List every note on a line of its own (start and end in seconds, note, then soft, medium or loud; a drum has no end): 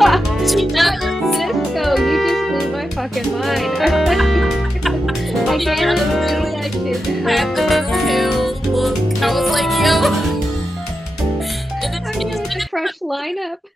0.00 0.35 E3 medium
0.00 0.36 A3 medium
0.00 0.13 C#4 medium
0.00 0.36 D4 medium
0.00 0.36 E4 medium
0.00 0.13 F#4 medium
0.05 0.76 G1 medium
0.05 ride soft
0.23 0.66 A3 medium
0.23 0.65 D4 medium
0.23 kick medium
0.23 ride medium
0.38 0.85 E3 medium
0.38 0.86 A3 medium
0.38 0.86 D4 medium
0.38 0.86 F#4 medium
0.38 hi-hat pedal medium
0.57 ride soft
0.69 ride soft
0.80 0.90 B1 medium
0.89 1.00 D2 medium
0.89 kick soft
1.00 1.80 D2 medium
1.00 1.19 F#4 medium
1.00 1.20 A4 medium
1.00 ride medium
1.20 1.32 E3 medium
1.20 1.32 A3 medium
1.20 1.33 D4 medium
1.20 1.49 E4 medium
1.20 1.33 F#4 medium
1.20 1.50 G4 medium
1.33 hi-hat pedal soft
1.33 ride medium
1.48 1.54 C#4 medium
1.48 1.56 E4 soft
1.52 1.64 D3 medium
1.52 1.64 G3 medium
1.52 1.64 C#4 medium
1.52 1.68 D4 medium
1.52 1.64 E4 medium
1.52 1.68 F#4 medium
1.64 1.88 B3 medium
1.64 1.85 D4 medium
1.64 hi-hat pedal soft
1.64 ride medium
1.83 1.95 E2 medium
1.83 1.95 D4 medium
1.83 1.97 F#4 medium
1.83 ride soft
1.96 2.88 D#2 medium
1.96 2.14 F3 medium
1.96 2.15 A#3 soft
1.96 2.15 D#4 soft
1.96 2.75 G4 medium
1.96 2.15 G4 medium
1.96 2.77 A#4 medium
1.96 ride medium
2.28 ride medium
2.47 2.90 F3 medium
2.47 2.90 A#3 medium
2.47 2.90 D#4 medium
2.47 2.90 A#4 medium
2.60 hi-hat pedal soft
2.60 ride medium
2.91 3.23 G#2 medium
2.91 ride medium
3.12 snare medium
3.24 3.55 G2 medium
3.24 3.72 C#4 medium
3.24 3.72 G4 medium
3.24 3.72 G#4 medium
3.24 3.72 A#4 medium
3.24 hi-hat pedal medium
3.24 ride medium
3.43 3.61 C#3 medium
3.43 3.61 A#3 medium
3.43 snare soft
3.43 ride soft
3.56 3.86 F2 medium
3.56 3.76 D#3 medium
3.56 3.77 C4 medium
3.56 hi-hat pedal medium
3.56 ride medium
3.75 3.88 G3 medium
3.75 ride soft
3.80 3.89 D#4 medium
3.87 4.18 D#2 medium
3.87 4.35 F3 medium
3.87 4.11 G3 medium
3.87 4.35 A#3 medium
3.87 4.35 D#4 medium
3.87 4.36 G4 medium
3.87 ride medium
3.91 4.11 D#4 medium
4.06 4.72 A#3 medium
4.06 4.72 G4 loud
4.06 kick medium
4.06 crash medium
4.18 4.50 C#2 medium
4.39 4.50 F3 medium
4.39 4.50 A#3 medium
4.39 4.51 D#4 medium
4.39 4.51 A#4 medium
4.50 4.81 B1 medium
4.50 hi-hat pedal soft
4.50 ride medium
4.70 ride soft
4.82 5.13 C2 medium
4.82 5.00 E3 medium
4.82 5.00 A3 soft
4.82 5.01 D4 medium
4.82 5.01 F#4 medium
4.82 ride medium
5.01 5.30 F3 medium
5.01 5.30 A#3 medium
5.01 5.30 D#4 medium
5.01 5.31 G4 medium
5.01 kick soft
5.14 5.45 A#1 medium
5.14 hi-hat pedal medium
5.14 ride medium
5.33 5.46 C#3 medium
5.33 5.45 G3 medium
5.33 5.46 A#3 medium
5.33 5.45 C4 medium
5.33 5.46 F4 medium
5.33 5.46 G#4 medium
5.33 snare soft
5.46 5.77 C#2 medium
5.46 5.55 D#3 medium
5.46 5.56 C4 medium
5.46 hi-hat pedal medium
5.46 ride medium
5.65 5.78 G3 medium
5.65 5.81 D#4 medium
5.65 kick soft
5.65 ride soft
5.76 6.07 C2 medium
5.76 5.95 G#3 medium
5.76 5.98 F4 loud
5.76 ride medium
5.96 6.56 G3 medium
5.96 6.58 D#4 medium
5.96 snare medium
5.96 ride medium
6.08 6.39 D#2 medium
6.08 6.58 C4 medium
6.08 6.58 F4 medium
6.08 6.57 G4 medium
6.08 6.58 A#4 medium
6.08 hi-hat pedal soft
6.28 ride medium
6.40 6.72 G#2 medium
6.61 snare soft
6.72 7.03 F#2 medium
6.72 6.91 F#3 medium
6.72 6.91 C4 medium
6.72 6.91 F4 medium
6.72 6.91 A#4 medium
6.72 ride medium
6.92 snare medium
7.03 7.35 F2 medium
7.03 7.23 D#3 medium
7.03 7.23 G#3 medium
7.03 7.23 C#4 medium
7.03 7.24 F#4 medium
7.03 hi-hat pedal soft
7.03 ride medium
7.24 7.36 C#3 medium
7.24 7.37 A#3 medium
7.37 7.48 G#2 medium
7.37 7.55 F3 medium
7.37 7.56 C4 medium
7.37 hi-hat pedal soft
7.37 ride medium
7.48 7.58 F#2 medium
7.56 7.68 F2 medium
7.56 7.67 F#3 medium
7.56 7.69 D#4 medium
7.56 snare soft
7.56 ride soft
7.67 7.99 F#2 medium
7.67 7.76 F#3 medium
7.67 7.79 D#4 loud
7.67 ride medium
7.88 8.48 A#3 medium
7.88 8.49 F#4 loud
7.88 kick medium
8.00 8.31 C#2 medium
8.00 8.48 D#3 medium
8.00 8.48 G#3 medium
8.00 8.49 C#4 medium
8.00 8.49 F#4 medium
8.00 ride medium
8.31 8.42 A#1 medium
8.31 hi-hat pedal soft
8.31 ride medium
8.42 8.52 F#1 medium
8.53 8.62 F1 medium
8.62 8.94 F#1 medium
8.62 8.94 G#3 medium
8.62 8.95 C#4 medium
8.62 8.95 F#4 medium
8.62 8.95 C5 medium
8.62 ride medium
8.83 snare soft
8.95 9.26 G#1 medium
8.95 9.13 F3 medium
8.95 9.13 A#3 medium
8.95 9.14 D#4 medium
8.95 9.14 F#4 medium
8.95 hi-hat pedal medium
8.95 ride medium
9.15 9.32 C#3 medium
9.15 snare medium
9.15 ride medium
9.22 9.32 A#3 medium
9.26 9.38 A#1 medium
9.26 9.52 F3 medium
9.26 hi-hat pedal medium
9.31 9.52 C4 medium
9.38 9.48 F#1 medium
9.46 9.59 F1 medium
9.46 10.44 G3 medium
9.46 10.44 E4 loud
9.46 snare medium
9.46 ride soft
9.60 9.91 C2 medium
9.69 snare medium
9.79 10.21 E3 medium
9.79 10.21 A3 medium
9.79 10.21 D4 medium
9.79 10.22 G4 medium
9.79 floor tom medium
9.91 10.22 D2 medium
9.91 snare medium
10.02 snare medium
10.12 snare medium
10.23 10.54 E2 medium
10.23 10.55 E3 medium
10.23 10.55 A3 medium
10.23 10.56 D4 medium
10.23 10.56 A4 medium
10.23 snare medium
10.23 hi-hat pedal soft
10.42 kick medium
10.42 crash medium
10.55 10.86 F2 medium
10.77 10.88 F5 medium
10.86 11.18 E2 medium
10.86 11.18 E5 medium
10.86 hi-hat pedal soft
10.86 ride medium
11.06 kick soft
11.06 ride soft
11.18 11.49 D2 medium
11.18 11.36 E3 medium
11.18 11.36 A3 medium
11.18 11.37 D4 medium
11.18 11.37 G4 medium
11.18 11.38 D5 medium
11.18 hi-hat pedal soft
11.18 ride medium
11.40 11.69 E5 medium
11.50 11.81 C2 medium
11.50 ride medium
11.70 11.82 G5 medium
11.70 ride soft
11.81 12.12 A#1 medium
11.81 12.13 F5 medium
11.81 ride medium
12.13 12.44 A1 medium
12.13 12.32 F3 medium
12.13 12.32 A#3 medium
12.13 12.32 E4 medium
12.13 12.32 A4 medium
12.13 12.34 E5 medium
12.13 hi-hat pedal medium
12.13 ride medium
12.32 12.64 F5 medium
12.32 ride soft
12.45 12.67 C2 medium
12.45 ride medium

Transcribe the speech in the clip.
she does. Sisqó, you just blew my fucking mind. I can't unsee that shit now. Had the Dru Hill look. I was like, yo. And it's, it's, with the fresh lineup.